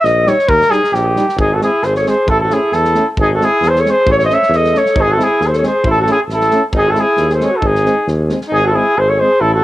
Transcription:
0.03 A#1 D#5, snare
0.25 G3 D#4 C#5, snare
0.39 snare
0.48 D#2 A#4, kick
0.61 snare
0.69 G3 D#4 G#4, snare
0.84 snare
0.92 A#1 G4, snare
1.16 G3 D#4, snare
1.29 snare
1.36 G#1 D#4, kick
1.40 G#4
1.53 F#4 A4
1.60 G#3 C4 E4 G#4, snare
1.82 G#1 C5, snare
1.86 G#4
1.95 A4 C#5, snare
2.05 G#3 C4 G#4 C5, snare
2.26 A1 E4 A4, kick
2.41 F#4 A4
2.49 A3 C#4 E4 G#4, snare
2.72 E2 E4 A4, snare
2.84 snare
2.94 A3 C#4, snare
3.17 G#1 G#4, kick
3.22 D#4
3.34 F#4 A4
3.39 G#3 C4, snare
3.44 E4 G#4
3.61 E2 G#4, snare
3.68 C5
3.75 snare
3.79 A4 C#5
3.85 G#3 C4, snare
3.89 G#4 C5
4.05 A1 G#4, kick
4.10 A4 C#5
4.18 A4 C#5, snare
4.23 C5 D#5
4.28 A3 C#4, snare
4.33 C#5 E5
4.42 snare
4.49 E2, snare
4.56 A4 D#5
4.64 snare
4.73 A3 C#4 A4, snare
4.78 C#5
4.86 snare
4.95 G#1 D#4, kick
5.01 G#4
5.08 F#4 A4
5.17 G#3 C4 E4, snare
5.23 G#4
5.40 D#2 G#4, snare
5.47 C5
5.52 A4, snare
5.57 C4 C#5
5.62 G#3 G#4 C5, snare
5.83 A1 E4, kick
5.91 A4
5.99 F#4 A4
6.05 A3 C#4 E4, snare
6.12 G#4
6.27 A1, snare
6.31 E4 A4
6.41 snare
6.50 A3 C#4, snare
6.72 G#1 D#4, kick
6.78 G#4
6.88 F#4 A4
6.94 G#3 C4 E4, snare
7.00 G#4
7.16 D#2, snare
7.30 G#4 C5, snare
7.38 G#3 C4 A4, snare
7.44 C#5
7.50 F#4
7.57 A4
7.61 G#1 D#4, kick
7.67 G#4
7.75 snare
7.85 G#3 C4, snare
8.07 D#2, snare
8.29 G#3 C4, snare
8.41 snare
8.48 G#1 D#4
8.54 G#4
8.62 F#4
8.66 A4
8.72 G#3 C4 E4 G#4
8.96 G#1 G#4 C5
9.09 A4 C#5
9.18 G#3 C4 G#4 C5
9.40 A1 E4 A4
9.54 F#4 A4

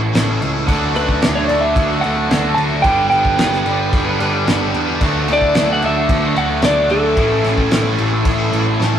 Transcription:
Already playing: A1 A2 E3 A3 C#4 E4 A4 C#5
0.01 muted overdriven electric guitar stroke
0.13 A1 A2 A3 C#4 E4 A4, snare, crash
0.41 C#2 A3 C#4 E4 A4, crash
0.54 C#4 E4 A4
0.67 D2 D3 F#3 A3 D4 F#4 A4 F#5, kick, crash
0.94 D2 D3 C#4 D4 F#4 A4 B4, crash
1.09 kick
1.21 D2 D3 D4 F#4 A4, snare, crash
1.35 D4 C#5
1.47 D2 D3 D4 E4 F#4 D5, crash
1.52 A4
1.61 F#4 E5, muted overdriven electric guitar stroke
1.76 D2, kick, crash
1.88 D4 F#4 A4
2.01 D2 D3 A3 D4 F#4 A4 F#5, crash
2.05 A4
2.16 muted overdriven electric guitar stroke
2.29 D2 D3 A3 D4 F#4 A4, snare, crash
2.54 D2 D3 D4 B4 A5, crash
2.59 F#4 A4
2.71 D4 F#4 A4
2.82 G1 G2 D3 G3 D4 G4 B4 D5 G5, kick, crash
2.86 B3 D4 B4
3.10 G1 G3 D4 B4 G5, crash
3.14 B3 B4
3.25 kick
3.38 G1 G3 B3 D4 B4, snare, crash
3.53 snare
3.64 G1 G3 B3 D4 B4, crash
3.79 muted overdriven electric guitar stroke
3.93 G1, kick, crash
4.05 B3 D4 B4
4.18 G1 G2 D3 G3 B3 D4 B4, crash
4.33 muted overdriven electric guitar stroke
4.46 G1 G2 D3 G3 B3 D4 B4, snare, crash
4.50 G3
4.72 E2 G3 B3 D4 B4, crash
4.86 B3 D4 B4
4.99 D2 D3 F#3 A3 D4 F#4 A4 D5, kick, crash
5.04 D4 A4
5.28 D2 D3 D4 E4 F#4 A4, crash
5.33 D5
5.42 kick
5.54 D2 D3 D4 F#4 A4, snare, crash
5.70 A4 F#5
5.82 D2 D3 D4 F#4 A4, crash
5.86 E5
5.96 muted overdriven electric guitar stroke
6.09 D2, kick, crash
6.23 D4 F#4 A4
6.36 D2 D3 A3 D4 F#4 A4 F#5, crash
6.49 muted overdriven electric guitar stroke
6.61 D2 D3 A3 D4 F#4 A4 D5, snare, crash
6.66 D4
6.89 D2 D3 A3 D4 F#4 A4, crash
7.02 D4 F#4 A4
7.16 A1 A2 E3 A3 C#4 E4 A4 C#5, kick, crash
7.43 A1 A3 C#4 E4 A4, snare, crash
7.58 kick
7.71 A1 A2 A3 C#4 E4 A4, snare, crash
7.98 A1 A3 C#4 E4 A4, crash
8.12 muted overdriven electric guitar stroke
8.25 A1, kick, crash
8.38 C#4 E4 A4
8.52 A1 A2 E3 A3 C#4 E4 A4, crash
8.66 muted overdriven electric guitar stroke
8.79 A1 A2 E3 A3 C#4 E4 A4, snare

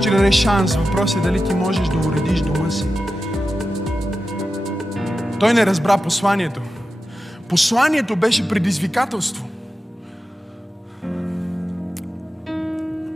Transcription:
Already playing: A2 G3 A3 C4 G4 B4
0.00 C4
0.07 high agogo, shaker
0.18 kick, shaker
0.33 kick, shaker
0.44 high agogo, shaker
0.59 cross-stick, shaker
0.71 kick, low woodblock, shaker
0.85 high agogo, shaker
0.97 D5, cross-stick, shaker
1.11 high agogo, shaker
1.23 A3 C4 G4 A4 E5, kick, shaker
1.38 shaker
1.50 G5, cross-stick, shaker
1.64 shaker
1.76 C6, kick, high agogo, low woodblock, shaker
1.91 cross-stick, shaker
2.02 B5, shaker
2.17 cross-stick, high agogo, shaker
2.28 G2 G3 D4 E4 B4, kick, shaker
2.43 shaker
2.55 cross-stick, high agogo, shaker
2.69 shaker
2.81 kick, shaker
2.96 high agogo, shaker
3.08 cross-stick, shaker
3.22 high agogo, shaker
3.33 G3 D4 E4 D5, kick, shaker
3.48 shaker
3.60 cross-stick, shaker
3.75 shaker
3.86 kick, high agogo, shaker
4.01 shaker
4.13 cross-stick, shaker
4.28 high agogo, shaker
4.39 G3 D4 E4 B4, shaker
4.54 shaker
4.66 high agogo, shaker
4.80 cross-stick, shaker
4.92 shaker
5.06 high agogo, shaker
5.18 cross-stick, shaker
5.33 high agogo, shaker
5.44 G3 D4 E4 B4, shaker
5.59 shaker
5.71 cross-stick, shaker
5.85 shaker
5.97 high agogo, shaker
6.12 cross-stick, shaker
6.23 C3 G3 C4 E4 A4, shaker
6.31 B4
6.38 cross-stick, high agogo, shaker
6.50 shaker
6.64 shaker
6.76 cross-stick, high agogo, shaker
6.91 shaker
7.02 shaker
7.17 high agogo, shaker
7.29 cross-stick, shaker
7.43 high agogo, shaker
7.55 G3 C4 E4 B4, shaker
7.69 shaker
7.81 F#5 A5, cross-stick, shaker
7.96 E5 G5, shaker
8.07 C5 E5, high agogo, shaker
8.22 G4 B4, shaker
8.34 A2 G3 A3 C4 G4 B4, cross-stick, shaker
8.49 high agogo, shaker
8.60 shaker
8.75 shaker
8.87 high agogo, shaker
9.01 cross-stick, shaker
9.13 low woodblock, shaker
9.27 high agogo, shaker
9.39 cross-stick, shaker
9.54 high agogo, shaker
9.65 A3 C4 G4 B4, shaker
9.80 shaker
9.92 cross-stick, shaker
10.07 shaker

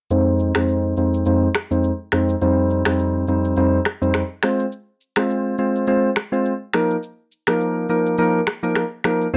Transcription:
0.11 F2 G#3 C4 D#4 C5, shaker
0.39 shaker
0.55 F2 G#3 C4 D#4 C5, finger snap, cross-stick, shaker
0.69 shaker
0.97 F2 G#3 C4 D#4 C5, shaker
1.14 shaker
1.26 F2 G#3 C4 D#4 C5, shaker
1.55 finger snap, cross-stick, shaker
1.71 F2 G#3 C4 D#4 C5, shaker
1.84 shaker
2.12 F2 G#3 C4 D#4 C5, finger snap, cross-stick, shaker
2.29 shaker
2.41 F2 G3 C4 D#4 C5, shaker
2.70 shaker
2.85 F2 G3 C4 D#4 C5, finger snap, cross-stick, shaker
2.99 shaker
3.27 F2 G3 C4 D#4 C5, shaker
3.45 shaker
3.56 F2 G3 C4 D#4 C5, shaker
3.85 finger snap, cross-stick, shaker
4.02 F2 G3 C4 D#4 C5, shaker
4.14 finger snap, cross-stick, shaker
4.43 G#3 C4 F4 C5, finger snap, cross-stick, shaker
4.60 shaker
4.72 shaker
5.01 shaker
5.16 G#3 C4 F4 C5, finger snap, cross-stick, shaker
5.30 shaker
5.58 G#3 C4 F4 C5, shaker
5.76 shaker
5.87 G#3 C4 F4 C5, shaker
6.16 finger snap, cross-stick, shaker
6.32 G#3 C4 F4 C5, shaker
6.46 shaker
6.74 F3 A#3 D#4 A#4, finger snap, cross-stick, shaker
6.91 shaker
7.03 shaker
7.32 shaker
7.47 F3 A#3 D#4 A#4, finger snap, cross-stick, shaker
7.61 shaker
7.89 F3 A#3 D#4 A#4, shaker
8.06 shaker
8.18 F3 A#3 D#4 A#4, shaker
8.47 finger snap, cross-stick, shaker
8.63 F3 A#3 D#4 A#4, shaker
8.76 finger snap, cross-stick, shaker
9.04 F3 A#3 D#4 A#4, finger snap, cross-stick, shaker
9.21 shaker

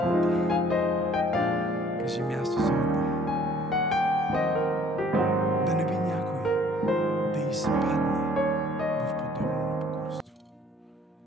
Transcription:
Already playing: C5 F5
0.02 F2 F3
0.10 G#3 D#4
0.50 F5 G#5
0.70 C5 D#5
1.14 D#5 G5
1.33 A#2 F3 G#3 D5 F5
1.38 D4
1.99 A#4
2.20 G#4
2.40 F4
2.56 D#2 D#3
2.63 G3 C#4
3.27 G#5
3.72 F#5
3.91 G5
4.30 D#3 C4
4.34 D#5
4.55 A#4
4.98 G4
5.13 G#2 D#3 F#3 C4
5.19 F#4
6.45 A#4
6.83 D#3 F3 G#3
6.88 C5
7.64 D#2 D#3
7.71 G3 C#4
8.36 C#5
8.79 D#5
9.40 D#3 C4

